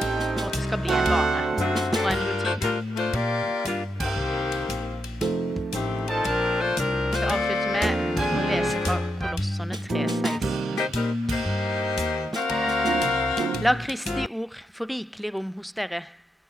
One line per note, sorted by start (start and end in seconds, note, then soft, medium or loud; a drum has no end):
0.00 0.52 A1 medium
0.00 2.07 C3 medium
0.00 1.02 G3 medium
0.00 2.08 A3 medium
0.00 0.54 C4 medium
0.00 0.54 D#4 medium
0.00 1.05 D#4 medium
0.00 0.53 G4 medium
0.00 0.55 A4 medium
0.00 0.54 C5 medium
0.00 0.55 G5 loud
0.00 kick soft
0.00 ride medium
0.19 snare soft
0.37 snare medium
0.53 1.04 C2 loud
0.53 kick soft
0.53 hi-hat pedal medium
0.53 ride medium
0.87 1.88 A3 loud
0.87 1.88 C4 loud
0.87 1.89 D4 loud
0.87 1.88 F#4 loud
0.87 1.89 A4 loud
0.87 1.88 C5 loud
0.87 1.88 F#5 loud
0.87 ride medium
1.05 1.56 D2 medium
1.05 2.08 F#3 medium
1.05 2.08 D4 medium
1.05 kick soft
1.05 ride medium
1.57 2.08 F#2 loud
1.57 1.91 D3 medium
1.57 1.91 A3 medium
1.57 1.91 C4 medium
1.57 1.91 F#4 medium
1.57 hi-hat pedal medium
1.75 snare medium
1.93 2.10 F#3 medium
1.93 2.10 C4 medium
1.93 2.10 D4 medium
1.93 2.10 A4 loud
1.93 snare loud
2.09 2.60 G2 medium
2.09 2.45 G3 medium
2.09 2.44 D4 medium
2.09 2.44 F4 medium
2.09 2.45 A#4 medium
2.09 kick medium
2.09 crash medium
2.45 2.53 A3 medium
2.45 2.52 D4 medium
2.45 2.53 F4 medium
2.45 2.52 C5 medium
2.61 3.12 A2 medium
2.61 2.77 G3 medium
2.61 2.77 D4 medium
2.61 2.77 F4 medium
2.61 2.77 A#4 medium
2.61 kick soft
2.61 hi-hat pedal medium
2.61 ride medium
2.96 3.12 A3 medium
2.96 3.12 D4 medium
2.96 3.12 F4 medium
2.96 3.12 C5 loud
2.96 ride soft
3.13 3.46 A#2 medium
3.13 3.65 A#3 medium
3.13 3.65 F4 loud
3.13 3.65 G4 medium
3.13 3.66 D5 loud
3.13 kick soft
3.13 ride medium
3.47 muted upright bass stroke soft
3.65 4.15 G2 medium
3.65 3.82 G3 medium
3.65 3.82 A#3 medium
3.65 3.82 D4 medium
3.65 3.82 F4 medium
3.65 kick soft
3.65 hi-hat pedal medium
3.65 ride medium
4.00 5.02 D#3 medium
4.00 5.02 A#3 medium
4.00 5.01 C4 medium
4.00 4.66 D#4 medium
4.00 5.01 G4 medium
4.00 4.66 A#4 medium
4.00 4.66 C5 medium
4.00 4.66 G5 medium
4.00 kick medium
4.00 crash medium
4.16 4.67 C2 medium
4.52 ride medium
4.69 5.19 A#1 medium
4.69 kick soft
4.69 hi-hat pedal medium
4.69 ride medium
5.04 ride soft
5.21 5.53 F1 medium
5.21 6.01 F3 medium
5.21 6.01 A3 medium
5.21 6.01 C4 medium
5.21 6.01 D#4 soft
5.21 6.01 A4 medium
5.21 kick soft
5.21 snare soft
5.21 ride medium
5.56 muted upright bass stroke soft
5.56 kick medium
5.72 6.23 A1 medium
5.72 6.06 D#3 medium
5.72 6.06 A3 medium
5.72 6.06 C4 medium
5.72 6.06 G4 medium
5.72 kick soft
5.72 hi-hat pedal medium
5.72 ride medium
6.08 6.25 F3 medium
6.08 6.25 C4 medium
6.08 6.74 D4 loud
6.08 6.25 D#4 medium
6.08 6.25 A4 medium
6.08 6.74 A#4 medium
6.08 6.74 C5 loud
6.08 6.74 A5 loud
6.08 ride soft
6.25 6.75 A#1 medium
6.25 6.61 F3 medium
6.25 6.61 C4 medium
6.25 6.59 D4 medium
6.25 6.60 A#4 loud
6.25 kick soft
6.25 ride medium
6.60 6.77 A3 medium
6.60 6.76 D4 medium
6.60 6.77 F4 medium
6.60 6.77 C5 loud
6.77 7.27 C2 medium
6.77 7.10 F3 medium
6.77 7.10 C4 medium
6.77 7.10 D4 medium
6.77 7.10 A#4 medium
6.77 kick soft
6.77 hi-hat pedal medium
6.77 ride medium
7.12 7.29 A3 medium
7.12 7.29 D4 medium
7.12 7.29 F4 medium
7.12 7.30 C5 loud
7.12 snare medium
7.12 ride soft
7.29 7.80 D2 medium
7.29 7.81 C4 loud
7.29 7.82 F4 loud
7.29 7.81 A4 medium
7.29 7.81 D5 loud
7.29 kick soft
7.29 ride medium
7.81 8.31 D#2 medium
7.81 8.32 F3 medium
7.81 8.17 A3 medium
7.81 8.33 A#3 soft
7.81 8.16 C4 medium
7.81 8.33 C4 soft
7.81 8.33 D4 soft
7.81 8.17 D4 medium
7.81 8.17 F4 medium
7.81 8.34 A4 medium
7.81 kick soft
7.81 hi-hat pedal medium
7.81 ride medium
8.16 9.21 F3 medium
8.16 9.21 C4 medium
8.16 9.21 D4 medium
8.16 8.82 F4 loud
8.16 9.21 G#4 medium
8.16 8.82 C5 medium
8.16 8.82 D5 medium
8.16 8.82 G#5 loud
8.16 kick medium
8.16 crash medium
8.32 8.50 D2 medium
8.32 8.65 F3 medium
8.32 8.65 G#3 medium
8.32 8.65 C4 soft
8.32 8.65 D4 soft
8.32 8.65 G#4 medium
8.50 8.68 C2 medium
8.69 8.84 G#1 medium
8.69 snare soft
8.85 9.36 F2 medium
8.85 kick soft
8.85 snare soft
8.85 hi-hat pedal medium
8.85 ride medium
9.20 9.32 F4 medium
9.20 9.32 B4 medium
9.20 9.32 D#5 medium
9.20 9.32 G5 medium
9.20 kick medium
9.37 9.88 G2 medium
9.37 kick soft
9.37 ride medium
9.72 snare medium
9.89 10.40 A#2 medium
9.89 10.21 F3 medium
9.89 10.21 A#3 soft
9.89 10.21 B3 soft
9.89 10.21 D#4 soft
9.89 10.22 G4 medium
9.89 hi-hat pedal medium
10.07 snare medium
10.24 10.36 G4 medium
10.24 10.35 C5 medium
10.24 10.36 D#5 medium
10.24 10.35 A#5 medium
10.24 snare medium
10.41 10.92 C3 medium
10.41 10.73 D#3 medium
10.41 10.73 G3 medium
10.41 10.73 A#3 medium
10.41 10.73 C4 medium
10.41 10.73 G4 medium
10.41 kick medium
10.41 crash medium
10.76 10.85 A#3 medium
10.76 10.85 D#4 medium
10.76 10.85 G4 medium
10.76 10.85 C5 medium
10.76 snare soft
10.93 11.44 A#2 medium
10.93 11.11 G3 medium
10.93 11.10 C4 medium
10.93 11.11 D#4 medium
10.93 11.11 A#4 medium
10.93 kick soft
10.93 hi-hat pedal medium
10.93 ride medium
11.29 12.30 A#3 medium
11.29 12.30 D#4 medium
11.29 12.30 G4 medium
11.29 12.30 C5 medium
11.29 kick medium
11.29 crash medium
11.45 11.96 G2 medium
11.97 12.30 D#2 medium
11.97 kick soft
11.97 hi-hat pedal medium
11.97 ride medium
12.32 13.90 F5 loud
12.32 muted upright bass stroke soft
12.32 snare medium
12.36 13.90 C4 loud
12.36 13.90 F#4 loud
12.36 13.90 A#4 medium
12.49 13.00 D2 medium
12.49 13.29 F#4 medium
12.49 13.29 C5 medium
12.49 13.29 D5 medium
12.49 13.29 A#5 loud
12.49 kick soft
12.49 ride medium
12.68 snare soft
12.84 13.00 D3 medium
12.84 13.00 F#3 medium
12.84 13.00 A#3 medium
12.84 13.00 C4 medium
12.84 13.00 F4 medium
12.84 snare soft
13.02 13.34 C2 medium
13.02 kick soft
13.02 hi-hat pedal medium
13.02 ride medium
13.37 13.52 D3 medium
13.37 13.52 F#3 medium
13.37 13.52 A#3 medium
13.37 13.53 C4 medium
13.37 13.53 F4 medium
13.37 muted upright bass stroke soft
13.37 snare soft
13.37 ride medium
13.54 13.86 A#1 medium
13.54 kick soft
13.54 ride medium
13.89 muted upright bass stroke soft
13.89 ride soft
14.06 14.26 G#1 medium
14.06 14.26 F#3 medium
14.06 14.26 A#3 medium
14.06 14.26 C4 medium
14.06 14.26 F4 medium
14.06 kick soft
14.06 hi-hat pedal medium
14.06 ride medium